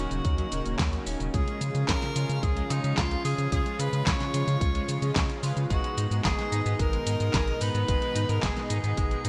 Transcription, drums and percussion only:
0.11 closed hi-hat, shaker
0.25 kick, closed hi-hat, shaker
0.38 closed hi-hat
0.52 closed hi-hat, shaker
0.66 closed hi-hat, shaker
0.79 kick, snare, clap, closed hi-hat, shaker
0.93 closed hi-hat
1.06 open hi-hat, shaker
1.20 closed hi-hat, shaker
1.34 kick, closed hi-hat, shaker
1.48 closed hi-hat
1.61 closed hi-hat, shaker
1.75 closed hi-hat, shaker
1.88 kick, snare, clap, closed hi-hat, shaker
2.02 snare, closed hi-hat
2.16 closed hi-hat, shaker
2.29 closed hi-hat, shaker
2.43 kick, closed hi-hat, shaker
2.57 closed hi-hat
2.70 closed hi-hat, shaker
2.84 closed hi-hat, shaker
2.97 kick, snare, clap, closed hi-hat, shaker
3.11 closed hi-hat
3.25 open hi-hat, shaker
3.38 closed hi-hat, shaker
3.52 kick, closed hi-hat, shaker
3.66 closed hi-hat
3.80 closed hi-hat, shaker
3.93 closed hi-hat, shaker
4.07 kick, snare, clap, closed hi-hat, shaker
4.20 snare, closed hi-hat
4.34 closed hi-hat, shaker
4.48 closed hi-hat, shaker
4.61 kick, closed hi-hat, shaker
4.75 closed hi-hat
4.89 closed hi-hat, shaker
5.02 closed hi-hat, shaker
5.16 kick, snare, clap, closed hi-hat, shaker
5.30 closed hi-hat
5.43 open hi-hat, shaker
5.57 closed hi-hat, shaker
5.70 kick, closed hi-hat, shaker
5.84 closed hi-hat
5.98 closed hi-hat, shaker
6.11 closed hi-hat, shaker
6.25 kick, snare, clap, closed hi-hat, shaker
6.39 snare, closed hi-hat
6.52 closed hi-hat, shaker
6.66 closed hi-hat, shaker
6.79 kick, closed hi-hat, shaker
6.93 closed hi-hat
7.07 closed hi-hat, shaker
7.20 closed hi-hat, shaker
7.34 kick, snare, clap, closed hi-hat, shaker
7.48 closed hi-hat
7.61 open hi-hat, shaker
7.75 closed hi-hat, shaker
7.88 kick, closed hi-hat, shaker
8.02 closed hi-hat
8.16 closed hi-hat, shaker
8.29 closed hi-hat, shaker
8.43 kick, snare, clap, closed hi-hat, shaker
8.57 snare, closed hi-hat
8.70 closed hi-hat, shaker
8.84 closed hi-hat, shaker
8.97 kick, closed hi-hat, shaker
9.11 closed hi-hat
9.25 closed hi-hat, shaker

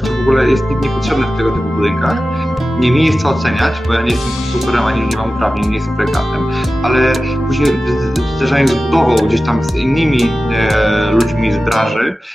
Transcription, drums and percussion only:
2.06 high tom
2.57 mid tom
2.83 mid tom
3.08 mid tom
3.59 floor tom
3.85 floor tom
4.10 kick, closed hi-hat, crash
4.61 closed hi-hat
5.11 cross-stick, closed hi-hat
5.63 kick, closed hi-hat
6.13 kick, closed hi-hat
6.64 kick, closed hi-hat
7.15 cross-stick, closed hi-hat
7.65 closed hi-hat
8.16 kick, closed hi-hat
8.67 closed hi-hat
9.17 cross-stick, closed hi-hat
9.69 kick, closed hi-hat
10.19 closed hi-hat
10.70 kick, closed hi-hat
11.20 cross-stick, closed hi-hat
11.72 closed hi-hat

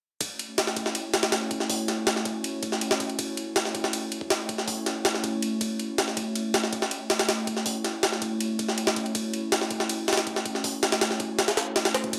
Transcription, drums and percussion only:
0.21 kick, ride
0.39 ride
0.58 snare, ride
0.67 snare
0.77 kick, ride
0.86 snare
0.95 ride
1.14 snare, ride
1.23 snare, ride
1.32 snare, ride
1.51 kick, ride
1.60 snare
1.70 kick, open hi-hat
1.88 snare, ride
2.07 snare, ride
2.16 snare
2.25 kick, ride
2.44 ride
2.63 kick, ride
2.72 snare
2.81 ride
2.91 snare
3.00 kick, ride
3.10 ride
3.19 kick, ride
3.37 ride
3.56 snare, ride
3.65 snare
3.75 kick, ride
3.84 snare
3.93 ride
4.12 ride
4.21 kick
4.30 snare, ride
4.49 kick, ride
4.58 snare
4.68 kick, open hi-hat
4.86 snare, ride
5.05 snare, ride
5.14 snare
5.24 kick, ride
5.42 ride
5.61 kick, ride
5.79 ride
5.98 snare, ride
6.08 snare
6.17 kick, ride
6.35 ride
6.54 snare, ride
6.64 snare
6.73 kick, ride
6.82 snare
6.91 ride
7.10 snare, ride
7.19 snare, ride
7.29 snare, ride
7.47 kick, ride
7.57 snare
7.66 kick, open hi-hat
7.84 snare, ride
8.03 snare, ride
8.12 snare
8.22 kick, ride
8.40 ride
8.59 kick, ride
8.69 snare
8.78 ride
8.87 snare
8.96 kick, ride
9.06 ride
9.15 kick, ride
9.34 ride
9.52 snare, ride
9.61 snare
9.71 kick, ride
9.80 snare
9.89 ride
10.08 snare, ride
10.13 snare, ride
10.17 snare, ride
10.27 kick, ride
10.36 snare
10.45 kick, ride
10.55 snare
10.64 kick, open hi-hat
10.83 snare, ride
10.92 snare, ride
11.01 snare, ride
11.11 snare
11.20 kick, ride
11.39 snare, ride
11.48 snare, ride
11.57 snare, ride
11.76 snare, ride
11.85 snare, ride
11.94 snare, ride
12.04 kick, ride
12.13 kick, ride

